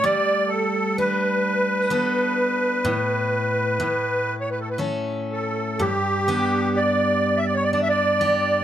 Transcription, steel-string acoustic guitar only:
\new Staff \with { instrumentName = "Steel-string acoustic guitar" } { \time 3/4 \key g \lydian \tempo 4 = 63 g4 d'4 <b d' a'>4 | a,4 a,4 <a cis' a'>4 | g,8 <b d' g'>4. d'8 g'8 | }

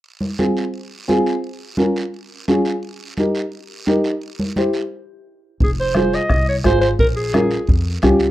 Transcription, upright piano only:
\new Staff \with { instrumentName = "Upright piano" } { \time 4/4 \key f \minor \tempo 4 = 173 r4 <c' f' aes'>8 r4. <c' f' aes'>8 r8 | r4 <des' f' bes'>8 r4. <des' f' aes'>8 r8 | r4 <ees' g' bes'>8 r4. <ees' g' bes'>8 r8 | r4 <e' g' c''>8 r2 r8 |
r4 <f' aes' c''>8 r4. <f' aes' c''>8 r8 | r4 <des' f' bes'>8 r4. <des' f' g'>8 r8 | }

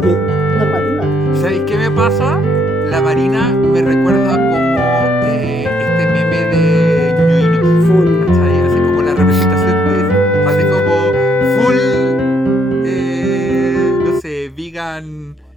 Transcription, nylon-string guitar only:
\new Staff \with { instrumentName = "Nylon-string guitar" } { \time 3/4 \key c \major \tempo 4 = 64 g,16 d16 c'16 d'16 d16 c'16 d'16 d16 g,16 d16 b16 d'16 | c16 c'16 g16 e'16 c'16 g16 a16 c'16 b,16 b16 gis16 e'16 | a,16 e16 a16 e'16 e16 a16 b16 e16 a16 e16 a16 e'16 | f,16 c16 a16 e'16 fis,16 fis16 a16 d'16 g,16 d16 g16 d'16 |
c16 c'16 g16 e'16 c'16 g16 a16 c'16 g16 c'16 g16 e'16 | }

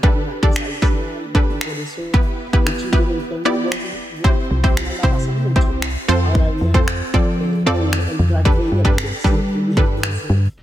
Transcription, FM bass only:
\new Staff \with { instrumentName = "FM bass" } { \clef bass \time 4/4 \key g \mixolydian \tempo 4 = 114 r1 | r1 | r8 c,4 c4 c,4 f,8~ | f,8 f,4 f4 f,4 f,8~ |
f,8 g,4 g4 g,4 g,8 | }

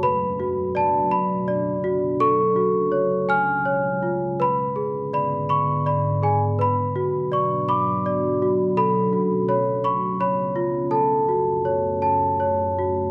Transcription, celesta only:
\new Staff \with { instrumentName = "Celesta" } { \time 6/8 \key fis \minor \tempo 4. = 55 << { b''4 a''8 r4. | cis'''4. eis'''4 r8 | b''4 b''8 cis'''8 b''8 gis''8 | b''4 cis'''8 d'''4 r8 |
b''4 b''8 cis'''8 b''4 | a''2 r4 | } \\ { b'8 fis'8 d''8 b''8 d''8 fis'8 | a'8 fis'8 cis''8 gis''8 cis''8 eis'8 | b'8 gis'8 d''8 b''8 d''8 gis'8 | b'8 fis'8 d''8 b''8 d''8 fis'8 |
a'8 fis'8 cis''8 b''8 cis''8 eis'8 | a'8 fis'8 cis''8 a''8 cis''8 fis'8 | } >> }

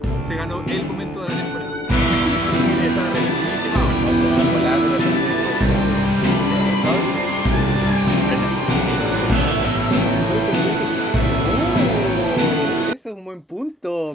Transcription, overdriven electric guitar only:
\new Staff \with { instrumentName = "Overdriven electric guitar" } { \time 3/4 \key e \minor \tempo 4 = 97 r2. | <e g b e'>8 <e g b e'>16 <g b e'>16 <e g b e'>8 <e g b e'>8 <e g b e'>16 <g b e'>16 <e g b e'>16 <g b e'>16 | <e g b e'>8 <e g b e'>16 <g b e'>16 <e g b e'>8 <e g b e'>8 <e g b e'>16 <g b e'>16 <e g b e'>16 <g b e'>16 | <c g c' d'>8 <c g c' d'>16 <g c' d'>16 <c g c' d'>8 <c g c' d'>8 <c g c' d'>16 <g c' d'>16 <c g c' d'>16 <g c' d'>16 |
<c g c' d'>8 <c g c' d'>16 <g c' d'>16 <c g c' d'>8 <c g c' d'>8 <c g c' d'>16 <g c' d'>16 <c g c' d'>16 <g c' d'>16 | <a b e' a'>8 <a b e' a'>16 <b e' a'>16 <a b e' a'>8 <a b e' a'>8 <a b e' a'>16 <b e' a'>16 <a b e' a'>16 <b e' a'>16 | <a b e' a'>8 <a b e' a'>16 <b e' a'>16 <a b e' a'>8 <a b e' a'>8 <a b e' a'>16 <b e' a'>16 <a b e' a'>16 <b e' a'>16 | }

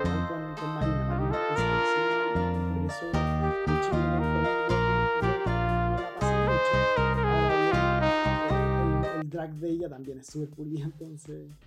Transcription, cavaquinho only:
\new Staff \with { instrumentName = "Cavaquinho" } { \time 6/8 \key bes \major \tempo 4. = 78 <f' a' c'' ees''>4 <f' a' c'' ees''>8 <f' a' c'' ees''>4 <a' c'' ees''>8 | <d' bes' d'' f''>4 <d' bes' d'' f''>8 <d' bes' d'' f''>4 <bes' d'' f''>8 | \key ees \major <g' bes' ees'' f''>4 <g' bes' ees'' f''>8 <g' bes' ees'' f''>4 <bes' ees'' f''>8 | <f' bes' d'' f''>4 <f' bes' d'' f''>8 <f' bes' d'' f''>4 <bes' d'' f''>8 |
<ees' aes' c'' ees''>4 <ees' aes' c'' ees''>8 <ees' aes' c'' ees''>4 <aes' c'' ees''>8 | <ees' g' c'' ees''>4 <ees' g' c'' ees''>8 <ees' g' c'' ees''>4 <g' c'' ees''>8 | }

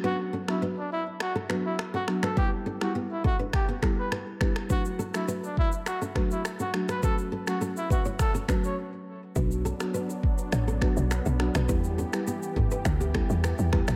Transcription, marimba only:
\new Staff \with { instrumentName = "Marimba" } { \time 4/4 \key b \minor \tempo 4 = 103 <fis b d' fis'>8 r16 <fis b d' fis'>16 r4. <fis b d' fis'>8 r8 <fis b d' fis'>8 | <g b e' g'>8 r16 <g b e' g'>16 r4. <g b e' g'>8 r8 <g b e' g'>8 | <fis a d' fis'>8 r16 <fis a d' fis'>16 r4. <fis a d' fis'>8 r8 <fis a d' fis'>8 | <fis a cis' fis'>8 r16 <fis a cis' fis'>16 r4. <fis a cis' fis'>8 r4 |
<fis b d' fis'>8 r16 <fis b d' fis'>16 r4. <fis b d' fis'>8 r8 <fis b d' fis'>8 | <g b e' g'>8 r16 <g b e' g'>16 r4. <g b e' g'>8 r8 <g b e' g'>8 | }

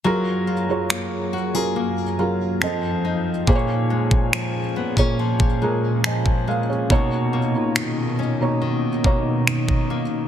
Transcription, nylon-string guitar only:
\new Staff \with { instrumentName = "Nylon-string guitar" } { \time 4/4 \key fis \major \tempo 4 = 70 fis8 eis'8 ais8 fis'16 gis'16 ais8 eis'8 f8 ees'8 | ais,8 gis8 eis8 b16 cis'16 eis8 gis8 eis8 gis8 | b,8 ais8 dis8 cis'8 dis8 ais8 dis8 ais8 | }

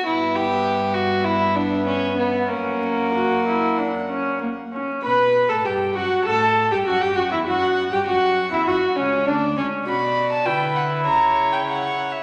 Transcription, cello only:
\new Staff \with { instrumentName = "Cello" } { \clef bass \time 4/4 \key b \minor \tempo 4 = 99 g,1 | fis,2.~ fis,8 r8 | b,8. a,16 g,8 fis,8 a,8. g,16 fis,16 g,16 fis,16 e,16 | fis,8. g,16 fis,8. e,16 fis,8 cis,8 d,8 cis,8 |
b,4 d4 cis2 | }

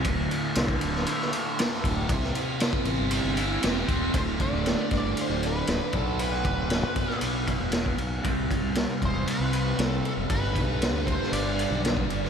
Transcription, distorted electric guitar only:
\new Staff \with { instrumentName = "Distorted electric guitar" } { \clef bass \time 4/4 \key d \mixolydian \tempo 4 = 117 d,8 a,8 d8 a,8 a8 d8 a8 a,8 | c8 c'8 e'8 c'8 g'8 e'8 g'8 c'8 | <d, a, d>2.~ <d, a, d>8 <b, fis b>8~ | <b, fis b>2.~ <b, fis b>8 r8 |
<c g c'>1 | <g, d g>1 | }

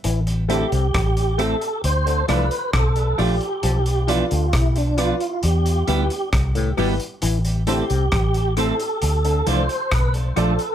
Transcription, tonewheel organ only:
\new Staff \with { instrumentName = "Tonewheel organ" } { \time 4/4 \key a \minor \tempo 4 = 67 r8 g'4 a'8 c''8 b'8 a'8 g'8~ | g'8 f'8 e'16 d'16 f'8 g'4 r4 | r8 g'4 a'4 c''8 b'8 a'8 | }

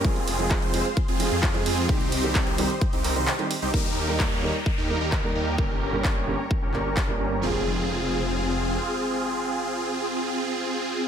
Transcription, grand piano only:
\new Staff \with { instrumentName = "Grand piano" } { \time 4/4 \key f \minor \tempo 4 = 130 <f aes c' aes'>16 r8 <f aes c' aes'>8. <f aes c' aes'>16 r8. <f aes c' aes'>16 r8 <f aes c' aes'>8. | <ees g c' g'>16 r8 <ees g c' g'>8. <ees g c' g'>16 r4 <ees g c' g'>16 r16 <ees g c' g'>16 r8 | <g bes ees' bes'>16 r8 <g bes ees' bes'>8. <g bes ees' bes'>16 r8. <g bes ees' bes'>16 r8 <g bes ees' bes'>8. | <g, g bes des' bes'>16 r8 <g, g bes des' bes'>8. <g, g bes des' bes'>16 r8. <g, g bes des' bes'>16 r8 <g, g bes des' bes'>8. |
<f aes c' aes'>1~ | <f aes c' aes'>1 | }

